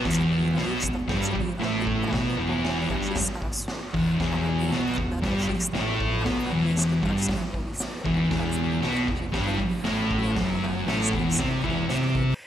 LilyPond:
<<
  \new Staff \with { instrumentName = "Distorted electric guitar" } { \clef bass \time 4/4 \key e \minor \tempo 4 = 117 <e, e>4 <b, b>8 e,8 <g, g>8 r8 <a, a>4 | <b, b>8 <e, e>4 <g, g>8 r4. <e, e>8 | <e, e>4 <b, b>8 e,8 <g, g>8 r8 <a, a>4 | <b, b>8 <e, e>4 <g, g>8 r4. <e, e>8 |
<e, e>4 <b, b>8 e,8 <g, g>8 r8 <a, a>4 | <fis, fis>4 <a, a>8 <e, e>8 <c c'>8 <e, e>8 <c c'>4 | }
  \new Staff \with { instrumentName = "Picked electric bass" } { \clef bass \time 4/4 \key e \minor e,,4 b,,8 e,,8 g,,8 r8 a,,4 | b,,8 e,,4 g,,8 r4. e,,8 | e,,4 b,,8 e,,8 g,,8 r8 a,,4 | b,,8 e,,4 g,,8 r4. e,,8 |
e,,4 b,,8 e,,8 g,,8 r8 a,,4 | fis,,4 a,,8 e,,8 c,8 e,,8 c,4 | }
  \new DrumStaff \with { instrumentName = "Drums" } \drummode { \time 4/4 <hho bd sn>4 <hho sn>8 bd8 <hho bd sn>8 bd8 <hho sn>8 bd8 | <hho bd sn>4 <hho sn>8 bd8 <hho bd sn>8 bd8 <hho sn>8 bd8 | <hho bd sn>4 <hho sn>8 bd8 <hho bd sn>8 bd8 <hho sn>8 bd8 | <hho bd sn>4 <hho sn>8 bd8 <hho bd sn>8 bd8 <hho sn>8 bd8 |
<hho bd sn>4 <hho sn>8 bd8 <hho bd sn>8 bd8 <hho sn>8 bd8 | <hho bd sn>4 <hho sn>8 bd8 <hho bd sn>8 bd8 <hho sn>8 bd8 | }
>>